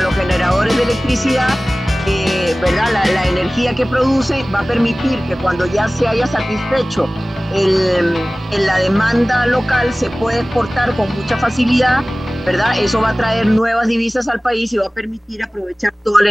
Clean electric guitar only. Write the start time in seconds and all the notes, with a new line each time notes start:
Already playing: E3 B3 D4
0.10 B3 D4 G4
0.29 E3 A3 E4 F#4
0.68 E3 A3 E4 F#4
1.27 A3 E4 F#4
1.47 E3 A3 E4 F#4
1.67 A3 E4 F#4
1.86 E3 B3 D4 G4
2.24 E3 B3 D4 G4
2.64 F#3 A3 C4 F#4
2.83 A3 C4 F#4
3.03 F#3 A3 C4 F#4
3.23 A3 C4 F#4
3.42 E3 B3 D4
3.62 E3 B3
3.81 E3 B3
4.01 E3 B3
4.21 E3 B3
4.40 E3 B3
4.59 E3 B3
4.80 E3 B3
4.98 E3 B3 D4
5.18 E3 B3
5.40 E3 B3
5.60 E3 B3
5.79 E3 B3
5.99 E3 B3
6.20 E3 B3
6.39 E3 A3 C4
6.58 E3 A3 C4
6.77 E3 A3
6.97 E3 A3
7.16 E3 A3
7.37 E3 A3
7.56 E3 A3
7.76 E3 A3
7.95 E3 A3
8.15 E3 A3 C4
8.36 E3 A3
8.55 E3 A3
8.75 E3 A3
8.96 E3 A3
9.15 E3 A3
9.35 E3 A3
9.54 E3 A3
9.73 B3 D4 G4
9.93 B3 D4
10.12 B3 D4
10.33 B3 D4
10.52 B3 D4
10.71 B3 D4
10.90 B3 D4
11.10 B3 D4
11.29 B3 D4 G4
11.49 B3 D4
11.68 B3 D4
11.89 B3 D4
12.08 B3 D4
12.27 B3 D4
12.46 B3 D4
12.65 F#3 B3 D4
12.85 F#3 B3 D4
13.06 F#3 B3
13.24 F#3 B3
13.43 F#3 B3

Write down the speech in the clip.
los generadores de electricidad, eh, ¿verdad? La, energía que producen va a permitir que cuando ya se haya satisfecho el, la demanda local se puede exportar con mucha facilidad, ¿verdad? Eso va a traer nuevas divisas al país y va a permitir aprovechar toda la